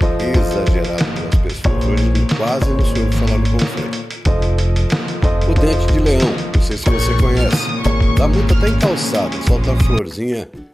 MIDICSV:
0, 0, Header, 1, 6, 480
1, 0, Start_track
1, 0, Key_signature, -5, "minor"
1, 0, Tempo, 652174
1, 1212, Time_signature, 4, 2, 24, 8
1, 7351, End_track
2, 0, Start_track
2, 0, Title_t, "Violin section"
2, 0, Program_c, 0, 48
2, 5052, Note_on_c, 0, 85, 106
2, 5400, Note_off_c, 0, 85, 0
2, 5423, Note_on_c, 0, 89, 86
2, 5521, Note_off_c, 0, 89, 0
2, 5544, Note_on_c, 0, 87, 88
2, 5754, Note_off_c, 0, 87, 0
2, 5768, Note_on_c, 0, 85, 87
2, 5986, Note_off_c, 0, 85, 0
2, 6256, Note_on_c, 0, 89, 72
2, 6372, Note_off_c, 0, 89, 0
2, 7204, Note_on_c, 0, 87, 75
2, 7351, Note_off_c, 0, 87, 0
2, 7351, End_track
3, 0, Start_track
3, 0, Title_t, "Grand piano"
3, 0, Program_c, 1, 0
3, 10, Note_on_c, 1, 53, 98
3, 13, Note_on_c, 1, 65, 84
3, 15, Note_on_c, 1, 69, 87
3, 17, Note_on_c, 1, 72, 83
3, 20, Note_on_c, 1, 75, 107
3, 234, Note_off_c, 1, 53, 0
3, 235, Note_off_c, 1, 65, 0
3, 236, Note_off_c, 1, 69, 0
3, 237, Note_off_c, 1, 72, 0
3, 239, Note_off_c, 1, 75, 0
3, 257, Note_on_c, 1, 53, 91
3, 259, Note_on_c, 1, 65, 88
3, 262, Note_on_c, 1, 69, 84
3, 264, Note_on_c, 1, 72, 89
3, 267, Note_on_c, 1, 75, 104
3, 1032, Note_off_c, 1, 53, 0
3, 1033, Note_off_c, 1, 65, 0
3, 1035, Note_off_c, 1, 69, 0
3, 1036, Note_off_c, 1, 72, 0
3, 1037, Note_off_c, 1, 75, 0
3, 1209, Note_on_c, 1, 46, 85
3, 1212, Note_on_c, 1, 58, 82
3, 1214, Note_on_c, 1, 68, 88
3, 1216, Note_on_c, 1, 72, 81
3, 1219, Note_on_c, 1, 73, 104
3, 1878, Note_off_c, 1, 46, 0
3, 1879, Note_off_c, 1, 58, 0
3, 1881, Note_off_c, 1, 68, 0
3, 1882, Note_off_c, 1, 72, 0
3, 1883, Note_off_c, 1, 73, 0
3, 1921, Note_on_c, 1, 46, 95
3, 1924, Note_on_c, 1, 58, 90
3, 1926, Note_on_c, 1, 68, 85
3, 1928, Note_on_c, 1, 72, 88
3, 1931, Note_on_c, 1, 73, 119
3, 2923, Note_off_c, 1, 46, 0
3, 2924, Note_off_c, 1, 58, 0
3, 2926, Note_off_c, 1, 68, 0
3, 2927, Note_off_c, 1, 72, 0
3, 2928, Note_off_c, 1, 73, 0
3, 3136, Note_on_c, 1, 53, 89
3, 3138, Note_on_c, 1, 65, 76
3, 3140, Note_on_c, 1, 69, 82
3, 3143, Note_on_c, 1, 72, 77
3, 3145, Note_on_c, 1, 75, 103
3, 3801, Note_off_c, 1, 53, 0
3, 3802, Note_off_c, 1, 65, 0
3, 3804, Note_off_c, 1, 69, 0
3, 3805, Note_off_c, 1, 72, 0
3, 3806, Note_off_c, 1, 75, 0
3, 3851, Note_on_c, 1, 53, 97
3, 3854, Note_on_c, 1, 65, 83
3, 3857, Note_on_c, 1, 69, 89
3, 3859, Note_on_c, 1, 72, 85
3, 3861, Note_on_c, 1, 75, 109
3, 4074, Note_off_c, 1, 53, 0
3, 4075, Note_off_c, 1, 65, 0
3, 4077, Note_off_c, 1, 69, 0
3, 4078, Note_off_c, 1, 72, 0
3, 4079, Note_off_c, 1, 75, 0
3, 4097, Note_on_c, 1, 53, 96
3, 4099, Note_on_c, 1, 65, 89
3, 4101, Note_on_c, 1, 69, 84
3, 4105, Note_on_c, 1, 72, 90
3, 4107, Note_on_c, 1, 75, 103
3, 4872, Note_off_c, 1, 53, 0
3, 4873, Note_off_c, 1, 65, 0
3, 4874, Note_off_c, 1, 69, 0
3, 4876, Note_off_c, 1, 72, 0
3, 4877, Note_off_c, 1, 75, 0
3, 5048, Note_on_c, 1, 46, 94
3, 5051, Note_on_c, 1, 58, 87
3, 5053, Note_on_c, 1, 68, 87
3, 5056, Note_on_c, 1, 70, 78
3, 5059, Note_on_c, 1, 73, 95
3, 5718, Note_off_c, 1, 46, 0
3, 5719, Note_off_c, 1, 58, 0
3, 5720, Note_off_c, 1, 68, 0
3, 5721, Note_off_c, 1, 70, 0
3, 5723, Note_off_c, 1, 73, 0
3, 5775, Note_on_c, 1, 46, 94
3, 5778, Note_on_c, 1, 58, 84
3, 5780, Note_on_c, 1, 68, 89
3, 5783, Note_on_c, 1, 70, 86
3, 5785, Note_on_c, 1, 73, 103
3, 6770, Note_off_c, 1, 46, 0
3, 6772, Note_off_c, 1, 58, 0
3, 6773, Note_off_c, 1, 68, 0
3, 6774, Note_off_c, 1, 70, 0
3, 6775, Note_off_c, 1, 73, 0
3, 7351, End_track
4, 0, Start_track
4, 0, Title_t, "String section"
4, 0, Program_c, 2, 48
4, 5058, Note_on_c, 2, 53, 72
4, 5058, Note_on_c, 2, 61, 87
4, 5059, Note_on_c, 2, 49, 79
4, 5059, Note_on_c, 2, 56, 73
4, 5059, Note_on_c, 2, 58, 70
4, 7351, Note_off_c, 2, 49, 0
4, 7351, Note_off_c, 2, 53, 0
4, 7351, Note_off_c, 2, 56, 0
4, 7351, Note_off_c, 2, 58, 0
4, 7351, Note_off_c, 2, 61, 0
4, 7351, End_track
5, 0, Start_track
5, 0, Title_t, "Fingered electric bass"
5, 0, Program_c, 3, 33
5, 1214, Note_on_c, 3, 34, 108
5, 1638, Note_off_c, 3, 34, 0
5, 1928, Note_on_c, 3, 32, 89
5, 2621, Note_off_c, 3, 32, 0
5, 3135, Note_on_c, 3, 29, 112
5, 3559, Note_off_c, 3, 29, 0
5, 3848, Note_on_c, 3, 29, 90
5, 4540, Note_off_c, 3, 29, 0
5, 5055, Note_on_c, 3, 34, 110
5, 5479, Note_off_c, 3, 34, 0
5, 5776, Note_on_c, 3, 32, 94
5, 6465, Note_off_c, 3, 32, 0
5, 6974, Note_on_c, 3, 34, 107
5, 7351, Note_off_c, 3, 34, 0
5, 7351, End_track
6, 0, Start_track
6, 0, Title_t, "Drums"
6, 5, Note_on_c, 9, 36, 86
6, 14, Note_on_c, 9, 42, 69
6, 79, Note_off_c, 9, 36, 0
6, 88, Note_off_c, 9, 42, 0
6, 145, Note_on_c, 9, 42, 45
6, 218, Note_off_c, 9, 42, 0
6, 253, Note_on_c, 9, 36, 98
6, 253, Note_on_c, 9, 42, 82
6, 326, Note_off_c, 9, 36, 0
6, 327, Note_off_c, 9, 42, 0
6, 375, Note_on_c, 9, 42, 52
6, 448, Note_off_c, 9, 42, 0
6, 490, Note_on_c, 9, 42, 73
6, 497, Note_on_c, 9, 36, 88
6, 563, Note_off_c, 9, 42, 0
6, 571, Note_off_c, 9, 36, 0
6, 621, Note_on_c, 9, 42, 58
6, 695, Note_off_c, 9, 42, 0
6, 722, Note_on_c, 9, 42, 109
6, 740, Note_on_c, 9, 38, 100
6, 796, Note_off_c, 9, 42, 0
6, 814, Note_off_c, 9, 38, 0
6, 856, Note_on_c, 9, 42, 50
6, 930, Note_off_c, 9, 42, 0
6, 971, Note_on_c, 9, 42, 72
6, 979, Note_on_c, 9, 36, 97
6, 1044, Note_off_c, 9, 42, 0
6, 1052, Note_off_c, 9, 36, 0
6, 1101, Note_on_c, 9, 42, 54
6, 1174, Note_off_c, 9, 42, 0
6, 1208, Note_on_c, 9, 42, 89
6, 1212, Note_on_c, 9, 36, 113
6, 1282, Note_off_c, 9, 42, 0
6, 1286, Note_off_c, 9, 36, 0
6, 1334, Note_on_c, 9, 42, 55
6, 1408, Note_off_c, 9, 42, 0
6, 1453, Note_on_c, 9, 42, 69
6, 1527, Note_off_c, 9, 42, 0
6, 1584, Note_on_c, 9, 42, 58
6, 1658, Note_off_c, 9, 42, 0
6, 1686, Note_on_c, 9, 42, 77
6, 1701, Note_on_c, 9, 38, 107
6, 1760, Note_off_c, 9, 42, 0
6, 1775, Note_off_c, 9, 38, 0
6, 1821, Note_on_c, 9, 42, 54
6, 1895, Note_off_c, 9, 42, 0
6, 1925, Note_on_c, 9, 36, 88
6, 1935, Note_on_c, 9, 42, 72
6, 1999, Note_off_c, 9, 36, 0
6, 2008, Note_off_c, 9, 42, 0
6, 2052, Note_on_c, 9, 36, 84
6, 2064, Note_on_c, 9, 42, 47
6, 2126, Note_off_c, 9, 36, 0
6, 2138, Note_off_c, 9, 42, 0
6, 2174, Note_on_c, 9, 42, 82
6, 2247, Note_off_c, 9, 42, 0
6, 2295, Note_on_c, 9, 42, 53
6, 2313, Note_on_c, 9, 38, 35
6, 2369, Note_off_c, 9, 42, 0
6, 2386, Note_off_c, 9, 38, 0
6, 2410, Note_on_c, 9, 42, 75
6, 2483, Note_off_c, 9, 42, 0
6, 2541, Note_on_c, 9, 42, 59
6, 2615, Note_off_c, 9, 42, 0
6, 2643, Note_on_c, 9, 42, 104
6, 2661, Note_on_c, 9, 38, 104
6, 2717, Note_off_c, 9, 42, 0
6, 2734, Note_off_c, 9, 38, 0
6, 2777, Note_on_c, 9, 42, 50
6, 2851, Note_off_c, 9, 42, 0
6, 2892, Note_on_c, 9, 42, 71
6, 2965, Note_off_c, 9, 42, 0
6, 3021, Note_on_c, 9, 42, 53
6, 3095, Note_off_c, 9, 42, 0
6, 3129, Note_on_c, 9, 42, 89
6, 3133, Note_on_c, 9, 36, 113
6, 3203, Note_off_c, 9, 42, 0
6, 3207, Note_off_c, 9, 36, 0
6, 3255, Note_on_c, 9, 42, 57
6, 3328, Note_off_c, 9, 42, 0
6, 3374, Note_on_c, 9, 42, 68
6, 3447, Note_off_c, 9, 42, 0
6, 3504, Note_on_c, 9, 42, 57
6, 3578, Note_off_c, 9, 42, 0
6, 3607, Note_on_c, 9, 42, 80
6, 3622, Note_on_c, 9, 38, 112
6, 3681, Note_off_c, 9, 42, 0
6, 3696, Note_off_c, 9, 38, 0
6, 3741, Note_on_c, 9, 42, 56
6, 3815, Note_off_c, 9, 42, 0
6, 3846, Note_on_c, 9, 36, 90
6, 3855, Note_on_c, 9, 42, 72
6, 3919, Note_off_c, 9, 36, 0
6, 3929, Note_off_c, 9, 42, 0
6, 3985, Note_on_c, 9, 42, 46
6, 4059, Note_off_c, 9, 42, 0
6, 4093, Note_on_c, 9, 36, 101
6, 4094, Note_on_c, 9, 42, 78
6, 4167, Note_off_c, 9, 36, 0
6, 4168, Note_off_c, 9, 42, 0
6, 4215, Note_on_c, 9, 42, 52
6, 4289, Note_off_c, 9, 42, 0
6, 4329, Note_on_c, 9, 42, 78
6, 4337, Note_on_c, 9, 36, 86
6, 4403, Note_off_c, 9, 42, 0
6, 4411, Note_off_c, 9, 36, 0
6, 4461, Note_on_c, 9, 42, 59
6, 4535, Note_off_c, 9, 42, 0
6, 4562, Note_on_c, 9, 42, 109
6, 4580, Note_on_c, 9, 38, 106
6, 4636, Note_off_c, 9, 42, 0
6, 4654, Note_off_c, 9, 38, 0
6, 4697, Note_on_c, 9, 42, 53
6, 4770, Note_off_c, 9, 42, 0
6, 4811, Note_on_c, 9, 42, 69
6, 4819, Note_on_c, 9, 36, 96
6, 4885, Note_off_c, 9, 42, 0
6, 4893, Note_off_c, 9, 36, 0
6, 4941, Note_on_c, 9, 42, 55
6, 5014, Note_off_c, 9, 42, 0
6, 5047, Note_on_c, 9, 42, 91
6, 5052, Note_on_c, 9, 36, 118
6, 5052, Note_on_c, 9, 49, 101
6, 5057, Note_on_c, 9, 82, 56
6, 5121, Note_off_c, 9, 42, 0
6, 5125, Note_off_c, 9, 49, 0
6, 5126, Note_off_c, 9, 36, 0
6, 5131, Note_off_c, 9, 82, 0
6, 5173, Note_on_c, 9, 42, 36
6, 5247, Note_off_c, 9, 42, 0
6, 5290, Note_on_c, 9, 82, 49
6, 5292, Note_on_c, 9, 42, 71
6, 5297, Note_on_c, 9, 36, 98
6, 5364, Note_off_c, 9, 82, 0
6, 5365, Note_off_c, 9, 42, 0
6, 5370, Note_off_c, 9, 36, 0
6, 5422, Note_on_c, 9, 42, 59
6, 5496, Note_off_c, 9, 42, 0
6, 5525, Note_on_c, 9, 42, 82
6, 5535, Note_on_c, 9, 82, 65
6, 5540, Note_on_c, 9, 38, 113
6, 5598, Note_off_c, 9, 42, 0
6, 5609, Note_off_c, 9, 82, 0
6, 5613, Note_off_c, 9, 38, 0
6, 5660, Note_on_c, 9, 42, 36
6, 5733, Note_off_c, 9, 42, 0
6, 5774, Note_on_c, 9, 42, 72
6, 5774, Note_on_c, 9, 82, 51
6, 5847, Note_off_c, 9, 42, 0
6, 5847, Note_off_c, 9, 82, 0
6, 5892, Note_on_c, 9, 36, 87
6, 5903, Note_on_c, 9, 42, 47
6, 5965, Note_off_c, 9, 36, 0
6, 5977, Note_off_c, 9, 42, 0
6, 6012, Note_on_c, 9, 82, 72
6, 6013, Note_on_c, 9, 36, 101
6, 6013, Note_on_c, 9, 42, 82
6, 6086, Note_off_c, 9, 36, 0
6, 6086, Note_off_c, 9, 42, 0
6, 6086, Note_off_c, 9, 82, 0
6, 6134, Note_on_c, 9, 42, 38
6, 6152, Note_on_c, 9, 38, 38
6, 6207, Note_off_c, 9, 42, 0
6, 6225, Note_off_c, 9, 38, 0
6, 6249, Note_on_c, 9, 42, 78
6, 6250, Note_on_c, 9, 82, 50
6, 6257, Note_on_c, 9, 36, 92
6, 6322, Note_off_c, 9, 42, 0
6, 6324, Note_off_c, 9, 82, 0
6, 6330, Note_off_c, 9, 36, 0
6, 6381, Note_on_c, 9, 42, 60
6, 6384, Note_on_c, 9, 82, 49
6, 6454, Note_off_c, 9, 42, 0
6, 6458, Note_off_c, 9, 82, 0
6, 6482, Note_on_c, 9, 42, 111
6, 6490, Note_on_c, 9, 82, 71
6, 6500, Note_on_c, 9, 38, 111
6, 6555, Note_off_c, 9, 42, 0
6, 6564, Note_off_c, 9, 82, 0
6, 6573, Note_off_c, 9, 38, 0
6, 6617, Note_on_c, 9, 42, 36
6, 6690, Note_off_c, 9, 42, 0
6, 6731, Note_on_c, 9, 42, 73
6, 6732, Note_on_c, 9, 82, 56
6, 6805, Note_off_c, 9, 42, 0
6, 6806, Note_off_c, 9, 82, 0
6, 6860, Note_on_c, 9, 42, 55
6, 6934, Note_off_c, 9, 42, 0
6, 6967, Note_on_c, 9, 42, 92
6, 6972, Note_on_c, 9, 36, 116
6, 6978, Note_on_c, 9, 82, 58
6, 7041, Note_off_c, 9, 42, 0
6, 7046, Note_off_c, 9, 36, 0
6, 7051, Note_off_c, 9, 82, 0
6, 7092, Note_on_c, 9, 42, 36
6, 7166, Note_off_c, 9, 42, 0
6, 7210, Note_on_c, 9, 82, 48
6, 7212, Note_on_c, 9, 42, 69
6, 7216, Note_on_c, 9, 36, 99
6, 7284, Note_off_c, 9, 82, 0
6, 7285, Note_off_c, 9, 42, 0
6, 7290, Note_off_c, 9, 36, 0
6, 7351, End_track
0, 0, End_of_file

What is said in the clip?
exagerado pelas pessoas. Hoje quase não se ouve falar no confrei. O dente de leão, não sei se você conhece, dá muito até em calçada, solta a florzinha